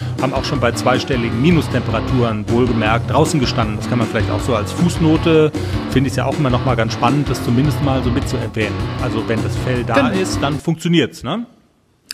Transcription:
Already playing: B0 B1 F#2
0.17 muted overdriven electric guitar stroke, muted picked electric bass stroke, snare, open hi-hat
0.35 E1 E2 B2 E3, kick
0.55 B0 B1 F#2, kick, open hi-hat
0.74 D1 D2 A2 D3
0.93 muted picked electric bass stroke, muted overdriven electric guitar stroke, snare, open hi-hat
1.12 F1 F2 C3 F3, kick
1.32 open hi-hat
1.51 B0 B1 F#2 B2, kick
1.71 snare
1.88 C1 C2 G2 C3, floor tom
2.09 B0 B1 F#2 B2, kick, open hi-hat
2.28 muted overdriven electric guitar stroke, muted picked electric bass stroke
2.46 B0 B1 F#2, snare, open hi-hat
2.66 D1 D2 A2 D3, kick
2.85 B0 B1 F#2, kick, open hi-hat
3.04 B0 B1 F#2
3.24 muted picked electric bass stroke, muted overdriven electric guitar stroke, snare, open hi-hat
3.43 E1 E2 B2 E3, kick
3.62 B0 B1 F#2, kick, open hi-hat
3.80 D1 D2 A2 D3
4.00 muted picked electric bass stroke, muted overdriven electric guitar stroke, snare, open hi-hat
4.20 G1 G2 D3 G3, kick
4.39 F#1 F#2 C#3 F#3, kick, open hi-hat
4.77 B0 B1 F#2, snare, open hi-hat
4.96 G1 G2 D3 G3, kick
5.15 B0 B1 F#2 B2, kick, open hi-hat
5.34 muted overdriven electric guitar stroke, muted picked electric bass stroke
5.54 B0 B1 F#2, snare, open hi-hat
5.73 D1 D2 A2 D3, kick
5.92 B0 B1 F#2, kick, open hi-hat
6.11 B0 B1 F#2
6.31 muted picked electric bass stroke, muted overdriven electric guitar stroke, snare, open hi-hat
6.50 E1 E2 B2 E3, kick
6.69 B0 B1 F#2, kick, open hi-hat
6.87 D1 D2 A2 D3
7.07 muted picked electric bass stroke, muted overdriven electric guitar stroke, snare, open hi-hat
7.26 F1 F2 C3 F3, kick
7.46 snare
7.64 B0 B1 F#2 B2, kick
7.83 mid tom
8.02 C1 C2 G2 C3, floor tom
8.22 B0 B1 F#2 B2, kick, closed hi-hat
8.41 muted overdriven electric guitar stroke, muted picked electric bass stroke, closed hi-hat
8.60 F#1 F#2 C#3 F#3, snare, closed hi-hat
8.79 B0 B1 F#2 B2, kick, closed hi-hat
8.99 C1 C2 G2 C3, kick, closed hi-hat
9.18 closed hi-hat
9.37 B0 B1 F#2, snare, closed hi-hat
9.56 B0 B1 F#2 B2, kick, closed hi-hat
9.75 B0 B1 F#2, kick, closed hi-hat
9.94 B0 B1 F#2, closed hi-hat
10.13 D1 D2 A2 D3, snare, closed hi-hat
10.33 C1 C2 G2 C3, kick, closed hi-hat
10.52 closed hi-hat

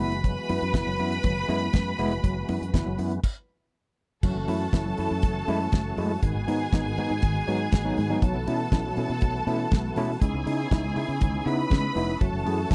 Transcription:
Already playing: F#4
0.00 F#1 E3 G#3 B3 E4 B4 B5, open hi-hat
0.12 closed hi-hat
0.24 F#3, kick, closed hi-hat, muted conga
0.49 F#2 B3 E4, open hi-hat, muted conga
0.62 F#2, closed hi-hat
0.74 F#1 B3 E4, kick, snare, closed hi-hat, high conga
0.87 F#1 F#3
0.98 F#2 B3 E4, open hi-hat
1.12 closed hi-hat
1.23 F#1 F#3, kick, closed hi-hat, muted conga, low conga
1.48 F#2 G#3 B3 E4, open hi-hat
1.61 B3 E4, closed hi-hat
1.73 F#2, kick, snare, closed hi-hat, high conga
1.99 F1 G#3 B3 E4, open hi-hat, high conga
2.11 closed hi-hat
2.24 F#1 F#3, kick, closed hi-hat
2.49 F#2 B3 E4, open hi-hat, muted conga
2.62 F#2, closed hi-hat
2.74 F#1 B3 E4, kick, snare, closed hi-hat, high conga
2.86 F#1 F#3
2.98 F#2 B3 E4, open hi-hat
3.12 closed hi-hat
3.24 kick, crash
4.23 F#1 E3 F#3 A3 C#4 F#4 A4 A5, kick, crash, muted conga
4.35 F#1
4.48 F#2 A3 E4, open hi-hat, muted conga
4.73 F#1 A3 E4, kick, snare, closed hi-hat, high conga
4.86 F#3
4.97 F#2 A3 E4, open hi-hat
5.11 F#2
5.22 F#1 F#3, kick, closed hi-hat, muted conga
5.48 F#2 G#3 A3 E4, open hi-hat
5.72 F#1, kick, snare, closed hi-hat, high conga
5.97 F#2 G#3 A3 E4, open hi-hat, high conga
6.22 G#1 G#2 D#3 G#3 B3 G#4 G#5, kick, closed hi-hat
6.35 G#1
6.48 G#2 B3 D#4, open hi-hat, muted conga
6.73 G#1 B3 D#4, kick, snare, closed hi-hat, high conga
6.85 G#2 D#3
6.97 G#2 B3 D#4, open hi-hat
7.10 G#2
7.22 G#1 G#2 D#3, kick, closed hi-hat, muted conga
7.47 G#2 F#3 B3 D#4, open hi-hat
7.72 G#1, kick, snare, closed hi-hat, high conga
7.84 F#3 B3 D#4
7.97 G#2 D#3, open hi-hat, high conga
8.10 F#3 B3 D#4
8.22 B1 B2 E3 F#3 A3 B3 F#4 A4 A5, kick, closed hi-hat, muted conga
8.35 B1
8.47 B2 C#4 E4, open hi-hat, muted conga
8.72 B1 C#4 E4, kick, snare, closed hi-hat, high conga
8.85 B2 F#3
8.96 B2 C#4 E4, open hi-hat
9.10 B2
9.21 B1 B2 F#3, kick, closed hi-hat, muted conga
9.47 B2 A3 C#4 E4, open hi-hat
9.60 C#4 E4
9.71 B1, kick, snare, closed hi-hat, high conga
9.96 B2 A3 C#4 E4, open hi-hat, high conga
10.21 C#2 C#3 G#3 C#4 D#4 E4 G#4 G#5, kick, closed hi-hat
10.34 C#2
10.46 C#3 D#4 E4, open hi-hat, muted conga
10.71 C#2 D#4 E4, kick, snare, closed hi-hat, high conga
10.85 C#3 G#3
10.96 C#3 D#4 E4, open hi-hat
11.09 C#3
11.21 C#2 C#3 G#3, kick, closed hi-hat, muted conga, low conga
11.46 C#3 B3 D#4 E4 B4 B5, open hi-hat
11.59 D#4 E4
11.70 C#3 G#3, kick, snare, closed hi-hat, high conga
11.96 F1 B3 D#4 E4, open hi-hat, high conga
12.09 D#4 E4
12.20 F#1 E3 F#3 A3 F#4 A4 A5, kick, closed hi-hat
12.33 F#1
12.46 F#2 E4 G#4, open hi-hat, muted conga
12.71 F#1 E4 G#4, kick, snare, closed hi-hat, high conga

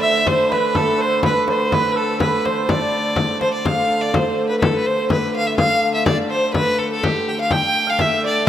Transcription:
Already playing: D3 A3 A4 C5 D5
0.02 E5
0.25 C5, frame drum
0.29 C5
0.45 C5
0.50 B4, frame drum
0.75 A4, frame drum
0.98 C5
1.23 B4, frame drum
1.48 C5 D5, frame drum
1.54 C5
1.71 B4, frame drum
1.92 A4 B4
1.97 A4
2.18 B4, frame drum
2.45 C5, frame drum
2.69 D5, frame drum
3.16 frame drum
3.41 C5, frame drum
3.54 D5
3.65 D3 A3 F5, frame drum
3.90 frame drum
4.01 D5
4.14 C5, frame drum
4.49 B4
4.59 A4 B4, frame drum
4.74 B4
4.86 C5, frame drum
5.10 B4, frame drum
5.36 F5
5.47 E5
5.57 F5, frame drum
5.82 frame drum
5.94 E5
6.06 D5, frame drum
6.30 C5
6.54 B4, frame drum
6.78 A4, frame drum
6.92 A4
7.03 G4, frame drum
7.29 G5
7.39 F5
7.51 D3 A3 G5 A5, frame drum
7.56 G5
7.75 frame drum
7.87 F5
7.99 E5, frame drum
8.24 D5

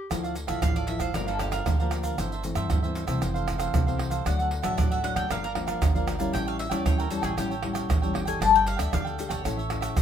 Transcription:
0.10 D2 D3 F3 A3 E4 A4 D5 F5, pandeiro, tamborim, shaker, surdo
0.23 A4 D5 F5, pandeiro, shaker
0.35 muted cavaquinho stroke, pandeiro, shaker
0.47 A1 F3 A3 E4 A4 D5 E5 F5, pandeiro, tamborim, shaker, surdo
0.62 A1 A2 E4 A4 D5 F5, pandeiro, tamborim, shaker, surdo
0.76 A4 D5 F5, pandeiro, shaker
0.87 F3 A3 E4 E5, pandeiro
0.99 G#1 A4 C5 D5 F5, pandeiro, tamborim, shaker, surdo
1.14 G1 G2 F3 A#3 D4 G4 A#4 D5 F5, pandeiro, tamborim, shaker, surdo
1.26 A4 A#4 D5 F5, pandeiro, shaker
1.39 F3 A#3 D4 G4, pandeiro, tamborim, shaker, surdo
1.51 F4 A#4 D5 F5, pandeiro, tamborim, shaker
1.66 D2 D3 G4, pandeiro, tamborim, shaker, surdo
1.79 F3 A#3 D4 A#4 D5 F5, pandeiro, shaker
1.91 G4 A#4 D5 F5, pandeiro, tamborim, shaker
2.03 A#4 D5 F5, pandeiro, shaker, surdo
2.18 G1 G2 E3 A3 C4 E4 A4 C5 E5, pandeiro, tamborim, shaker, surdo
2.32 A4 C5 E5, pandeiro, shaker
2.43 E3 A3 C4, muted cavaquinho stroke, pandeiro, shaker
2.55 G2 A4 C5 E5, pandeiro, tamborim, shaker, surdo
2.70 G2 E4 A4 C5 E5, pandeiro, tamborim, shaker, surdo
2.83 E3 A3 C4 A4 C5 E5, pandeiro, shaker
2.95 pandeiro, shaker
3.07 C2 E3 A3 C4 A4 C5 E5, pandeiro, tamborim, shaker, surdo
3.21 F1 F2 E4 A4 C5 F5, pandeiro, tamborim, shaker, surdo
3.34 A4 C5 F5, pandeiro, shaker
3.48 pandeiro, tamborim, shaker, surdo
3.58 E3 A3 C4 A4 C5 F5, pandeiro, tamborim, shaker
3.74 C2 C3, pandeiro, tamborim, shaker, surdo
3.87 E3 A3 C4 A4 C5 F5, pandeiro, shaker
3.97 E4 A4 C5 F5, pandeiro, tamborim
4.10 A4 C5 F5, pandeiro, shaker, surdo
4.25 D2 D3 F#3 A3 D4 A4 D5 F#5, pandeiro, tamborim, shaker, surdo
4.39 A4 D5 F#5, pandeiro, shaker
4.50 muted cavaquinho stroke, pandeiro
4.62 A1 F#3 A3 D4 A4 D5 E5 F#5, pandeiro, tamborim, shaker, surdo
4.77 A1 A2 D4 A4 D5 F#5, pandeiro, tamborim, shaker, surdo
4.91 A4 D5 E5 F#5, pandeiro, shaker
5.03 F#3 A3 D4 F#5, pandeiro
5.15 D2 A4 D5 F#5 G5, pandeiro, tamborim, shaker, surdo
5.29 G1 G2 F3 A#3 D4 G4 A#4 D5 F5, pandeiro, tamborim, shaker, surdo
5.43 A#4 D5 F5, pandeiro, shaker
5.55 F3 A#3 D4, pandeiro, tamborim, surdo
5.67 A#4 D5 F5, pandeiro, tamborim, shaker
5.82 G#1 D3, pandeiro, tamborim, shaker, surdo
5.95 F3 A#3 D4 A#4 D5 F5, pandeiro, shaker
6.07 G4 A#4 D5 F5, pandeiro, tamborim, shaker
6.19 G3 C#4 E4 A#4 D5 F5, pandeiro, shaker, surdo
6.33 A1 A2 G4 A4 C#5 G5, pandeiro, tamborim, shaker, surdo
6.46 A4 C#5 F5 G5, pandeiro, shaker
6.57 E5, muted cavaquinho stroke, pandeiro
6.70 E2 G3 C#4 E4 A4 C#5 D5 G5, pandeiro, tamborim, shaker, surdo
6.85 E2 E3 G4 A4 C#5 G5, pandeiro, tamborim, shaker, surdo
6.98 A4 A#4 C#5 G5, pandeiro, shaker
7.10 G3 C#4 E4 A4, pandeiro, shaker, surdo
7.22 A1 G#4 A4 C#5 G5, pandeiro, tamborim, shaker, surdo
7.37 A1 A2 G3 C#4 E4 G4 A4 C#5 G5, pandeiro, tamborim, shaker, surdo
7.50 A4 C#5 G5, pandeiro, shaker
7.63 G3 C#4 E4, pandeiro, tamborim, surdo
7.73 A4 C#5 G5, pandeiro, tamborim, shaker
7.88 A1 E3, pandeiro, tamborim, shaker, surdo
8.02 G3 C#4 E4 A4 C#5 G5, pandeiro, shaker
8.13 G1 G4 A4 C#5 G5, pandeiro, tamborim
8.25 D4 G4 A4 C#5 G5 G#5, pandeiro, shaker, surdo
8.39 G1 G3 D4 A4 D5 G5 A5, pandeiro, tamborim, shaker, surdo
8.53 A4 D5 G5, pandeiro, shaker
8.65 F5, muted cavaquinho stroke, pandeiro
8.77 D2 D4 G4 A4 D5 E5 G5, pandeiro, tamborim, shaker, surdo
8.91 D2 D3 D4 A4 D5 F5 G5, pandeiro, tamborim, shaker, surdo
9.04 A4 D5 G5, pandeiro, shaker
9.19 D4 G4 A4, pandeiro, shaker, surdo
9.29 G1 A4 C#5 D5 G5, pandeiro, tamborim, shaker, surdo
9.44 A1 A3 C#4 E4 A4 C#5 E5, pandeiro, tamborim, shaker, surdo
9.57 A4 C#5 E5, pandeiro, shaker
9.70 C#4 E4 A4, pandeiro, tamborim, shaker, surdo
9.81 A4 C#5 E5, pandeiro, tamborim, shaker
9.96 C#2 E3, pandeiro, tamborim, shaker, surdo

